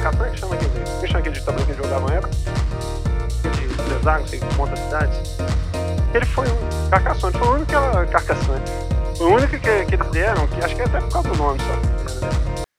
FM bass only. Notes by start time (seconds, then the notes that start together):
Already playing: A#1
0.13 F1
0.51 F1
0.76 F1
1.10 F1
1.49 F1
1.83 F2
2.08 D#1
2.47 D#1
2.71 D#1
3.05 A#1
3.44 A#1
3.79 A#1
4.03 F1
4.42 F1
4.66 F1
5.01 F1
5.39 F2
5.74 F2
5.98 D#1
6.37 D#1
6.61 D#2
6.96 A#1
7.34 A#1
7.69 A#1
7.93 F1
8.32 F1
8.56 F1
8.91 F1
9.29 F1
9.64 F1
9.88 D#1
10.27 D#1
10.51 D#1
10.86 A#1
11.25 A#1
11.59 A#1
11.83 F1
12.22 F1
12.46 F1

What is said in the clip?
Catan que chama aquele. É chama aquele de tabuleiro que a gente jogava na época? Aquele de, dos hexágonos, que monta cidades. Aquele foi um. Carcassonne, foi o único que ela. Carcassonne. Foi o único que, que eles deram, que acho que é até por causa do nome só que eles deram, na verdade.